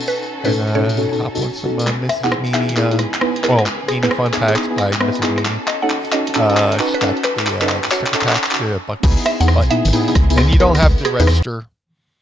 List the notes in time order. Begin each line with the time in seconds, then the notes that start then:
Already playing: C#4 D#4 F#4 A4
0.00 tambourine
0.08 B4, tambourine
0.23 tambourine
0.45 B2 C#4 D#4 F#4 A4 B4, tambourine
0.52 tambourine
0.67 tambourine
0.75 B2 C#4 D#4 F#4 A4 C#5
0.89 tambourine
0.97 B2 C#4 D#4 F#4 A4, tambourine
1.12 B2 C#4 D#4 F#4 A4, tambourine
1.35 B2 C#4 D#4 F#4 A4, tambourine
1.42 tambourine
1.57 tambourine
1.65 B2 C#4 D#4 F#4 A4
1.79 tambourine
1.87 C#2 B3 C#4 E4 G#4, clap, closed hi-hat
2.09 E5, cross-stick, open hi-hat
2.24 E2 B3 D#4 E4 G#4 F#5, clap
2.32 cross-stick
2.47 B1, closed hi-hat
2.54 B3 D#4 E4 G#4 E5, clap, open hi-hat
2.69 G#1, closed hi-hat
2.76 B3 D#4 E4 G#4, clap, closed hi-hat
2.91 B3 D#4 E4 G#4, open hi-hat
2.99 C#2, cross-stick, open hi-hat
3.14 clap, closed hi-hat
3.21 B3 D#4 E4 B4, cross-stick
3.36 closed hi-hat
3.44 B3 D#4 E4 G#4 B4, clap, open hi-hat
3.59 cross-stick, closed hi-hat
3.66 C#2, clap, closed hi-hat
3.88 G#4, cross-stick, open hi-hat
4.03 E2 B3 D#4 E4 G#4 B4, clap
4.11 cross-stick
4.26 B1, closed hi-hat
4.33 B3 D#4 E4 G#4, clap, open hi-hat
4.48 G#1 G#4, closed hi-hat
4.56 B3 D#4 E4 G#4, clap, closed hi-hat
4.71 B3 D#4 E4 G#4
4.78 cross-stick, open hi-hat
4.93 clap, closed hi-hat
5.00 B3 D#4 E4 B4, cross-stick
5.15 closed hi-hat
5.23 B3 D#4 E4 G#4, clap, open hi-hat
5.38 cross-stick, closed hi-hat
5.45 B1 C#4 D#4 F#4 A4, clap, closed hi-hat
5.68 D#5, clap, open hi-hat
5.82 D#2 C#4 D#4 F#4 A4 F#5
5.90 clap
6.05 A1, closed hi-hat
6.12 C#4 D#4 F#4 A4 D#5, clap, open hi-hat
6.27 F#1, closed hi-hat
6.35 C#4 D#4 F#4 A4, clap, closed hi-hat
6.50 C#4 D#4 F#4 A4, open hi-hat
6.57 B1, clap, open hi-hat
6.72 closed hi-hat
6.79 C#4 D#4 F#4 B4, clap
6.94 B4, closed hi-hat
7.02 C#4 D#4 F#4 A4, clap, open hi-hat
7.17 closed hi-hat
7.24 B1 B4, clap, closed hi-hat
7.39 clap
7.47 clap, open hi-hat
7.61 D#2 C#4 D#4 F#4 A4 B4, clap
7.69 clap
7.84 A1, clap, closed hi-hat
7.91 C#4 D#4 F#4 A4 C#5, clap, open hi-hat
8.06 F#1, clap, closed hi-hat
8.14 C#4 D#4 F#4 A4, clap, closed hi-hat
8.21 clap
8.29 C#4 D#4 F#4 A4, clap
8.32 F#1, clap
8.36 clap, open hi-hat
8.44 clap
8.51 C#4 D#4 F#4 A4, clap, closed hi-hat
8.55 clap
9.03 C#2 B3 D#4 E4 G#4, kick, closed hi-hat, crash, tambourine
9.18 tambourine
9.26 E5, cross-stick, open hi-hat
9.40 E2 B3 D#4 E4 G#4 F#5, tambourine
9.48 cross-stick, tambourine
9.62 B1, tambourine
9.71 B3 D#4 E4 G#4 E5, open hi-hat
9.85 G#1, closed hi-hat, tambourine
9.93 B3 D#4 E4 G#4, closed hi-hat, tambourine
10.08 B3 D#4 E4 G#4, open hi-hat, tambourine
10.15 C#2, kick, cross-stick, open hi-hat
10.30 B3 D#4 E4 G#4, closed hi-hat, tambourine
10.38 cross-stick, tambourine
10.53 kick, closed hi-hat, tambourine
10.60 B3 D#4 E4 G#4 B4, open hi-hat
10.75 cross-stick, closed hi-hat, tambourine
10.82 C#2 F#4, kick, closed hi-hat, tambourine
10.98 tambourine
11.05 G#4, cross-stick, open hi-hat
11.20 E2 B3 D#4 E4 G#4 B4, tambourine
11.27 cross-stick, tambourine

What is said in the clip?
and uh, hop on some uh, Mrs. Meanie, uh, well, Meanie Fun Packs by Mrs. Meanie. Uh, she's got the uh, the sticker pack. She did a bucket button pack, and you don't have to register.